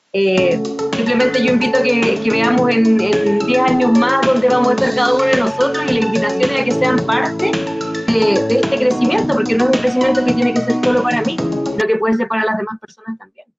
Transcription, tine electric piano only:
0.38 0.96 C#4 medium
0.38 0.96 F#4 medium
0.38 0.96 A4 medium
1.20 1.49 C#4 medium
1.20 1.49 F#4 medium
1.20 1.49 A4 medium
1.61 2.29 C#4 medium
1.61 2.30 F#4 medium
1.61 2.29 A4 medium
2.30 2.96 C#4 medium
2.30 2.96 E4 medium
2.30 2.96 A4 medium
3.13 3.32 C#4 medium
3.13 3.32 E4 medium
3.13 3.32 A4 medium
3.40 4.19 C#4 medium
3.40 4.19 E4 medium
3.40 4.19 G#4 medium
4.50 4.72 C#4 medium
4.50 4.72 F#4 medium
4.50 4.72 A4 medium
4.78 5.37 C#4 medium
4.78 5.37 F#4 medium
4.78 5.37 A4 medium
5.61 6.09 C#4 medium
5.61 6.09 F#4 medium
5.61 6.09 A4 medium
6.29 6.69 C#4 medium
6.29 6.71 F#4 medium
6.29 6.69 A4 medium
6.71 7.26 C#4 medium
6.71 7.26 E4 medium
6.71 7.26 A4 medium
7.40 7.98 C#4 medium
7.40 7.98 E4 medium
7.40 7.98 A4 medium
8.22 8.90 C#4 medium
8.22 8.90 E4 medium
8.22 8.90 A4 medium
8.91 9.79 B3 medium
8.91 9.79 D#4 medium
8.91 9.79 F#4 loud
10.01 10.50 B3 medium
10.01 10.50 D#4 medium
10.01 10.50 F#4 medium
10.70 11.19 B3 medium
10.70 11.19 D#4 medium
10.70 11.19 F#4 medium
11.38 11.68 C#4 medium
11.38 11.68 E4 medium
11.38 11.68 G#4 medium

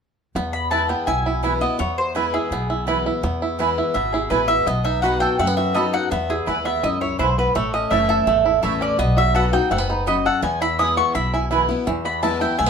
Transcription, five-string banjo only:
0.36 0.89 B3 medium
0.72 1.07 E4 medium
0.90 1.62 B3 medium
1.07 1.26 E4 medium
1.26 1.43 E4 medium
1.44 2.16 E4 medium
1.62 1.79 B3 soft
1.80 2.52 B3 medium
2.16 2.33 E4 medium
2.34 2.69 E4 medium
2.52 3.23 B3 medium
2.70 2.87 E4 medium
2.88 3.05 E4 medium
3.06 3.41 E4 medium
3.24 3.95 B3 medium
3.42 3.59 E4 medium
3.60 3.77 E4 medium
3.78 4.13 E4 medium
3.96 4.67 B3 medium
4.14 4.30 E4 medium
4.31 4.48 E4 medium
4.49 4.67 E4 medium
4.67 5.25 B3 medium
4.85 5.35 D#4 medium
5.03 5.54 F#4 medium
5.22 5.72 A4 medium
5.40 5.47 A3 medium
5.47 5.75 B3 medium
5.58 6.08 F#4 medium
5.75 6.11 A4 medium
5.94 6.11 D#4 medium
6.12 6.62 B3 medium
6.30 6.47 E4 soft
6.47 6.82 E4 medium
6.66 7.16 B3 medium
6.83 7.00 E4 medium
7.02 7.18 E4 medium
7.19 7.55 E4 medium
7.38 7.55 B3 medium
7.56 8.06 A3 medium
7.74 8.24 C#4 soft
7.92 8.42 E4 medium
8.10 8.60 A4 medium
8.27 8.78 A3 medium
8.45 8.95 E4 medium
8.63 8.99 A4 medium
8.81 8.99 C#4 medium
8.99 9.70 B3 medium
9.17 9.67 F#4 soft
9.35 9.85 A4 medium
9.53 9.88 D#4 medium
9.71 9.78 A3 medium
9.78 10.07 B3 medium
9.90 10.40 D#4 medium
10.07 10.43 F#4 medium
10.26 10.43 A4 medium
10.43 10.94 B3 medium
10.61 10.78 E4 medium
10.79 11.13 E4 medium
10.97 11.47 B3 medium
11.15 11.32 E4 medium
11.34 11.50 E4 medium
11.51 11.87 E4 medium
11.69 11.87 B3 soft
11.87 12.70 E3 medium
12.05 12.58 B3 medium
12.23 12.41 E4 medium
12.41 12.70 E4 medium
12.59 12.66 A3 medium
12.66 12.70 B3 medium

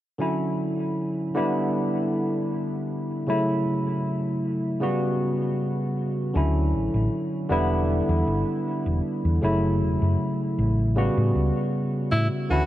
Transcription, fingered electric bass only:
6.35 6.74 D2 loud
6.74 6.88 A1 medium
6.94 7.07 A1 medium
7.50 8.00 E1 medium
8.09 8.22 E2 loud
8.27 8.42 G1 medium
8.86 8.99 E1 loud
9.25 9.38 E2 medium
9.43 9.82 F#1 loud
9.82 9.96 E1 medium
10.02 10.15 F#2 medium
10.58 11.08 A1 medium
11.17 11.30 A2 loud
11.35 11.50 C#2 medium
12.12 12.27 A2 medium
12.50 12.67 D2 loud

